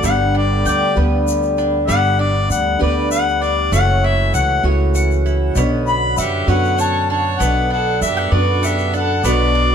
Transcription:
Already playing: accordion D3
0.03 upright bass G1, steel-string acoustic guitar G2 D3 G3 B3 D4 G4, mandolin G3, accordion G3 B3 G4, harmonica F#5, shaker
0.35 mandolin D4, harmonica D5
0.65 upright bass D2, harmonica D5, mandolin G5, shaker
0.96 upright bass D2, steel-string acoustic guitar G2 D3 G3 B3 D4 G4, mandolin B4
1.28 shaker
1.43 shaker
1.58 mandolin D4, shaker
1.87 upright bass G1, steel-string acoustic guitar G2 D3 G3 B3 D4 G4, mandolin G3, accordion F#5, harmonica F#5, shaker
2.19 mandolin D4, harmonica D5
2.50 upright bass D2, harmonica F#5, shaker
2.79 upright bass D2, steel-string acoustic guitar G2 D3 G3 B3 D4 G4, mandolin B4, harmonica D5
3.11 harmonica F#5, shaker
3.28 shaker
3.42 mandolin D4, harmonica D5, shaker
3.71 upright bass F#1, steel-string acoustic guitar F#2 C#3 E3 A3 C#4 F#4, accordion E3 A3, mandolin A3, harmonica F#5, shaker
4.04 mandolin E4, harmonica E5
4.34 upright bass C#2, mandolin F#5, harmonica F#5, shaker
4.63 upright bass C#2, steel-string acoustic guitar F#2 C#3 E3 A3 C#4 F#4, mandolin C#5
4.95 mandolin F#5, shaker
5.11 shaker
5.26 mandolin E4, shaker
5.55 upright bass B1, steel-string acoustic guitar B2 C#4 D4, accordion D3 B3, mandolin B3, shaker
5.87 harmonica B5, shaker
6.17 upright bass F#2, fiddle G4, harmonica E5, mandolin F#5, shaker
6.47 upright bass F#2, steel-string acoustic guitar B2 F#3 C#4 D4 F#4, fiddle B4, mandolin C#5, harmonica F#5, shaker
6.64 shaker
6.78 fiddle C#5, mandolin F#5, harmonica A5, shaker
7.10 mandolin D4, fiddle C#5, harmonica A5
7.39 upright bass B1, steel-string acoustic guitar B2 B3 D4, accordion D3 B3 D4, mandolin B3, fiddle B4, harmonica F#5, shaker
7.70 mandolin D4, fiddle A4, harmonica F#5
8.01 upright bass F#2, fiddle G4, harmonica E5, mandolin E5, shaker
8.17 mandolin F#5
8.32 upright bass F#2, steel-string acoustic guitar B2 B3 D4, fiddle F#4, mandolin B4, harmonica D5
8.63 fiddle G4, harmonica E5, mandolin F#5, shaker
8.78 shaker
8.94 mandolin D4, fiddle A4, harmonica F#5, shaker
9.24 upright bass B1, steel-string acoustic guitar B2 F#3 B3 D4 F#4, mandolin B3, fiddle F#4, harmonica D5, shaker
9.55 mandolin D4

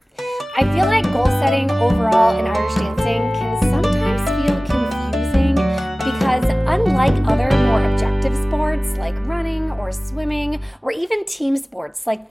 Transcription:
0.19 cuban tres B4
0.40 cuban tres D5
0.61 upright bass G1, grand piano G3 G4, high conga
0.83 grand piano D4 D5, cuban tres E5, high conga
1.04 cuban tres D5, high conga
1.25 upright bass G2, grand piano B3 B4, cuban tres G5, high conga
1.47 cuban tres E5, high conga
1.69 grand piano D4 D5, cuban tres D5, high conga
1.90 upright bass D2, high conga
2.11 grand piano F#3 F#4, cuban tres D5
2.33 high conga
2.54 grand piano A3 A4, cuban tres C5, high conga
2.76 high conga
2.97 upright bass A1, grand piano C4 C5, cuban tres A4, high conga
3.19 high conga
3.41 grand piano F#4 F#5, high conga
3.62 upright bass G1, cuban tres B4, high conga
3.84 grand piano D4 D5, cuban tres D5, high conga
4.05 grand piano G3 G4, high conga
4.27 grand piano D4 D5, cuban tres E5, high conga
4.48 high conga
4.69 upright bass D2, grand piano B3 B4, cuban tres D5, high conga
4.91 cuban tres G5, high conga
5.13 grand piano D4 D5, cuban tres E5, high conga
5.34 upright bass D2, high conga
5.56 grand piano F#3 F#4, cuban tres D5, high conga
5.78 cuban tres F#5, high conga
5.99 grand piano A3 A4, cuban tres F#5, high conga
6.21 high conga
6.42 upright bass A1, grand piano C4 C5, high conga
6.64 high conga
6.85 grand piano F#4 F#5, high conga
7.08 upright bass G1, low conga
7.29 grand piano D4 D5, low conga
7.50 upright bass G1, grand piano G3 D4 G4 B4 D5 G5, cuban tres B5, low conga

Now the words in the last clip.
I feel like goal setting overall in Irish dancing can sometimes feel confusing because, unlike other more objective sports like running or swimming, or even team sports like